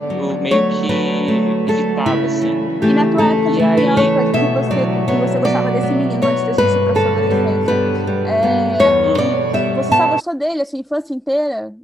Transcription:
Already playing: D3 D5
0.10 F#3
0.51 F#3 A3 C#5
0.89 F#3 A3 B4
1.28 A3
1.68 F#3 A3 A4
2.06 C#3 E4
2.42 E3
2.82 E3 A3 G4
3.18 E3 A3 A4
3.59 A3
3.77 B4
3.96 E3 A3 C#5
4.34 B2 E5
4.71 F#3 D5
5.08 F#3 B3 C#5
5.44 F#3 B3 D5
5.83 B3
6.22 F#3 B3 C#5
6.58 G2 B4
6.95 D3 A4
7.31 G3 B3
7.68 G3 B3 B4
8.07 G3
8.43 G3 B3
8.80 E2 C#5
9.17 B2 D5
9.53 G3 B3 E5
9.91 G3 B3 A5

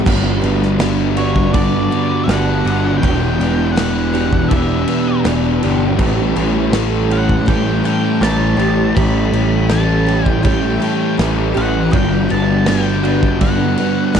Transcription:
0.04 G1 G2 D3 G3 B3 D4, kick, crash
0.09 F#4
0.42 G1 B3, crash
0.62 snare
0.79 G2 D3 G3 B3, snare, crash
1.17 B3 D4 F#4 C#5, crash
1.36 kick
1.52 G2 D3 G3 B3 D5, kick, crash
1.56 D4 F#4
1.91 D3 G3 B3, crash
2.24 G1 G2 G3 F#5
2.28 D3 G3 B3 D4 F#4, snare, crash
2.65 G1 B3 D4 F#4, crash
2.98 E2 E3 G5
3.02 E1 B2 E3 B3 D4 G4, kick, crash
3.39 E1 E3, crash
3.72 E2 B3 F#5
3.77 B2 E3, snare, crash
4.14 B3 D4 G4, crash
4.33 kick
4.48 E2 B2 E3 B3 D4 E5, kick, crash
4.53 G4
4.87 B2 E3 B3, crash
5.24 E1 E2 B2 E3 B3 D4 G4, snare, crash
5.62 G1 B3 D4 G4, crash
5.97 A1 A2 E3 G3 A3 C#4, kick, crash
6.01 G4
6.36 A1 E3, crash
6.71 A2 E3 A3, snare, crash
7.10 G3 C#4 G4 F#5, crash
7.29 kick
7.47 A2 E3 G3 A3 C#4 G4 G5, kick, crash
7.84 E3 A3 G5, crash
8.21 A1 A2 E3 G3 A3 C#4 G4 A5, snare, crash
8.57 A1 C#4 G4, crash
8.61 G3
8.95 A1 A2 E3 G3 A3 C#4 G4 B5, kick, crash
9.33 A1 E3, crash
9.70 A2 E3 A3 A5, snare, crash
10.07 G3 C#4 G4, crash
10.26 G5, kick
10.45 A2 E3 G3 A3 C#4 G4 G5, kick, crash
10.80 A3, crash
10.84 E3
11.19 A1 A2 E3 G3 A3 C#4 G4, snare, crash
11.55 A1 G3 C#4 G4 F#5, crash
11.93 G1 G2 D3 G3 B3 D4 F#4 G5, kick, crash
12.29 G1 B3 A5, crash
12.66 G2 D3 G3 B3 G5, snare, crash
13.03 B3 D4 F#4, crash
13.23 kick
13.40 G2 D3 G3 B3 D4 F#4 F#5, kick, crash
13.78 G3 B3, crash
13.82 D3
14.13 G1 G2 G3 B3 D4, snare, crash

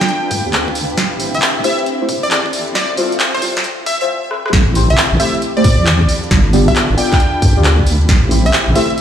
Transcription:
Already playing: D4 F4 A4 B4 G5 B5
0.01 kick, snare, closed hi-hat
0.09 closed hi-hat
0.31 G2, kick, open hi-hat
0.46 D2 B3 F4 G4 D5
0.53 clap, closed hi-hat
0.68 kick
0.75 open hi-hat
0.90 closed hi-hat
0.97 A1 C4 E4 G4, kick, snare, closed hi-hat
1.20 A3 E4 G4 C5, open hi-hat
1.34 C2 E5, closed hi-hat
1.39 A4 E5, clap, closed hi-hat
1.57 A1
1.64 A3 E4 G4 C5 E5, open hi-hat
1.79 closed hi-hat
1.86 closed hi-hat
2.01 A3 E4 G4 C5
2.09 A2, kick, open hi-hat
2.23 E2 D5
2.31 D5, clap, closed hi-hat
2.46 kick
2.53 open hi-hat
2.68 closed hi-hat
2.75 D1 F4 C5 D5, kick, snare, closed hi-hat
2.97 G3 E4 F4 C5, open hi-hat
3.12 F1, closed hi-hat
3.20 clap, closed hi-hat
3.34 D1 C5
3.42 G3 E4 F4 C5, open hi-hat
3.57 kick, snare, closed hi-hat
3.64 closed hi-hat
3.86 D2 E5, kick, open hi-hat
4.01 A1 G3 E4 F4 C5 E5
4.31 cross-stick
4.46 cross-stick
4.53 A1 C4 E4 G4 B5, kick, snare, closed hi-hat
4.75 A3 E4 G4 C5, open hi-hat
4.90 C2 E5, closed hi-hat
4.98 clap, closed hi-hat
5.12 A1
5.20 A3 E4 G4 C5 E5, open hi-hat
5.35 closed hi-hat
5.42 closed hi-hat
5.57 A3 E4 G4 C5 D5
5.64 A2, kick, open hi-hat
5.79 E2
5.87 clap, closed hi-hat
6.01 kick
6.09 D4 F4 A4, open hi-hat
6.24 closed hi-hat
6.31 G1, kick, snare, closed hi-hat
6.53 B3 F4 G4 D5, open hi-hat
6.68 B1 E5, closed hi-hat
6.76 clap, closed hi-hat
6.90 G1
6.97 B3 F4 G4 D5 G5, open hi-hat
7.12 kick, clap, open hi-hat
7.20 closed hi-hat
7.42 G2, kick, open hi-hat
7.57 D2 B3 F4 G4 D5
7.64 clap, closed hi-hat
7.79 kick
7.87 open hi-hat
8.01 closed hi-hat
8.09 A1 C4 E4 G4, kick, snare, closed hi-hat
8.31 A3 E4 G4 C5, open hi-hat
8.46 C2 E5, closed hi-hat
8.53 clap, closed hi-hat
8.68 A1
8.75 A3 E4 G4 C5 E5, open hi-hat
8.90 closed hi-hat

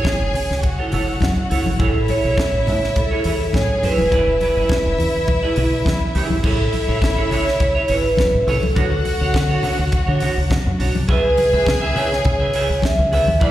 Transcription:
Already playing: G#4 C#5 G#5
0.05 muted clean electric guitar stroke, kick, snare, closed hi-hat, high conga
0.21 F#1, muted clean electric guitar stroke
0.34 open hi-hat, low conga
0.50 C#2, muted clean electric guitar stroke, snare
0.63 F#4 F#5, muted clean electric guitar stroke, kick, closed hi-hat, muted conga
0.79 E4 A4 C#5
0.92 F#1 E4 A4 C#5, open hi-hat, low conga
1.08 muted clean electric guitar stroke
1.21 F#2, kick, snare, closed hi-hat, high conga
1.37 muted clean electric guitar stroke
1.50 C#2 E4 A4 C#5, open hi-hat
1.66 G#1, muted clean electric guitar stroke, high conga
1.79 A1 E4 G#4 A4 C#5 E5, kick, closed hi-hat, muted conga
1.95 muted clean electric guitar stroke
2.08 E4 G#4 C#5, open hi-hat, muted conga
2.24 B1 E4 G#4 C#5
2.38 muted clean electric guitar stroke, kick, snare, closed hi-hat, high conga
2.53 A1, muted clean electric guitar stroke
2.67 A2, open hi-hat, low conga
2.82 muted clean electric guitar stroke, snare
2.95 A4, muted clean electric guitar stroke, kick, closed hi-hat, muted conga
3.11 E4 G#4 C#5
3.24 E2 E4 G#4 C#5, open hi-hat
3.40 muted clean electric guitar stroke
3.53 A2 G#4 C#5 G#5, kick, snare, closed hi-hat, high conga
3.70 muted clean electric guitar stroke
3.83 F#2 E4 G#4 B4 C#5, open hi-hat
3.98 D#1, muted clean electric guitar stroke, high conga
4.12 E1 E4 G#4 D5 E5, kick, closed hi-hat, muted conga
4.28 muted clean electric guitar stroke
4.40 E4 G#4 D5, open hi-hat, muted conga
4.57 F#1 E4 G#4 D5
4.69 muted clean electric guitar stroke, kick, snare, closed hi-hat, high conga
4.86 E1, muted clean electric guitar stroke
4.98 E2, open hi-hat, low conga
5.15 muted clean electric guitar stroke
5.28 muted clean electric guitar stroke, kick, closed hi-hat, muted conga
5.43 E4 G#4 D5
5.56 B1 E4 G#4 D5, open hi-hat, low conga
5.72 muted clean electric guitar stroke
5.85 E2, kick, snare, closed hi-hat, high conga
6.01 muted clean electric guitar stroke
6.15 C#2 E4 G#4 D5, open hi-hat
6.30 G#1, muted clean electric guitar stroke, high conga
6.43 A1 E4 G#4 A4 C#5 E5, kick, crash
6.58 muted clean electric guitar stroke
6.72 muted clean electric guitar stroke, open hi-hat, muted conga
6.87 A1 E4 G#4 C#5
7.01 G#1, muted clean electric guitar stroke, kick, snare, closed hi-hat, high conga
7.17 E4 G#4 C#5
7.30 E4 G#4 C#5, open hi-hat, low conga
7.46 muted clean electric guitar stroke, snare
7.59 C#5, muted clean electric guitar stroke, kick, closed hi-hat, muted conga
7.75 E4 G#4 C#5
7.88 G#1 E4 G#4 B4 C#5, open hi-hat
8.03 muted clean electric guitar stroke
8.17 muted clean electric guitar stroke, kick, snare, closed hi-hat, high conga
8.33 A1, muted clean electric guitar stroke
8.47 C2 E4 G#4 A4 C#5, open hi-hat
8.62 C#2, muted clean electric guitar stroke, high conga
8.75 D2 D4 F#4 C#5 F#5, kick, closed hi-hat, muted conga
8.91 muted clean electric guitar stroke
9.05 muted clean electric guitar stroke, open hi-hat, muted conga
9.20 D2 D4 F#4 C#5
9.34 D3, kick, snare, closed hi-hat, high conga
9.49 D4 F#4 C#5
9.63 D4 F#4 C#5, open hi-hat, low conga
9.78 D2, muted clean electric guitar stroke
9.91 muted clean electric guitar stroke, muted fingered electric bass stroke, kick, closed hi-hat, muted conga
10.07 D3 D4 F#4 C#5
10.20 D4 F#4 C#5, open hi-hat, low conga
10.37 D2, muted clean electric guitar stroke
10.50 kick, snare, closed hi-hat, high conga
10.66 F#2, muted clean electric guitar stroke
10.79 B1 D4 F#4 C#5, open hi-hat
10.94 C2, muted clean electric guitar stroke, high conga
11.08 C#2 G#4 B4 E5 G#5, kick, closed hi-hat
11.24 muted clean electric guitar stroke
11.37 muted clean electric guitar stroke, open hi-hat, muted conga
11.53 C#2 G#4 B4 E5
11.66 C#2, muted clean electric guitar stroke, kick, snare, closed hi-hat, high conga
11.81 G#4 B4 E5
11.94 G#4 B4 C#5 E5, open hi-hat, low conga
12.11 muted clean electric guitar stroke, snare
12.25 C#3 C#5, muted clean electric guitar stroke, kick, closed hi-hat, muted conga
12.40 G#4 B4 E5
12.53 G#4 B4 E5, open hi-hat
12.69 C#2, muted clean electric guitar stroke
12.82 E5, kick, snare, closed hi-hat, high conga
12.98 C#2, muted clean electric guitar stroke
13.12 D2 G#4 B4 E5, open hi-hat
13.27 D#2, muted clean electric guitar stroke, high conga
13.40 E2 E4 G#4 B4 D5 B5, kick, closed hi-hat, muted conga

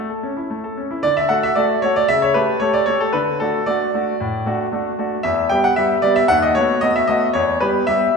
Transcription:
Already playing: A5
0.10 A4
0.23 C#4
0.37 E4
0.50 A3
0.64 A4
0.77 C#4
0.91 E4
1.03 D3 D5
1.17 E5
1.29 A3 F#4 A4 F#5
1.43 E5
1.55 A3 F#4 A4 D5
1.82 A3 F#4 A4 C#5
1.96 D5
2.08 C#3 E5
2.22 C#5
2.34 A3 G4 A4 B4
2.60 A3 G4 A4 C#5
2.74 D5
2.86 A3 G4 A4 C#5
3.00 A4
3.13 D3 B4
3.40 A3 D4 F#4 A4
3.66 A3 D4 F#4 D5
3.94 A3 D4 F#4
4.20 A2
4.46 A3 D4 F#4
4.72 A3 D4 F#4
4.99 A3 D4 F#4
5.23 E2 E5
5.49 G3 B3 G4 G5
5.64 F#5
5.76 G3 B3 G4 E5
6.02 G3 B3 G4 D5
6.16 E5
6.28 D#2 F#5
6.42 D#5
6.55 A3 B3 F#4 C#5
6.81 A3 B3 F#4 D#5
6.96 E5
7.08 A3 B3 F#4 D#5
7.33 E2 C#5
7.60 G3 B3 G4 B4
7.87 G3 B3 G4 E5

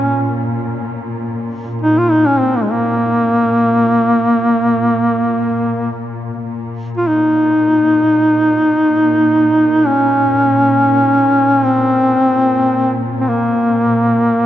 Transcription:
Already playing: A#2 C#4
1.82 D#4
1.98 F4
2.11 D#4
2.26 C#4
2.39 C4
2.56 A#3
2.62 G#3
2.72 A#3
6.47 A#2
6.97 F4
7.07 D#4
9.87 C#4
11.65 C4
13.20 C4
13.28 A#3

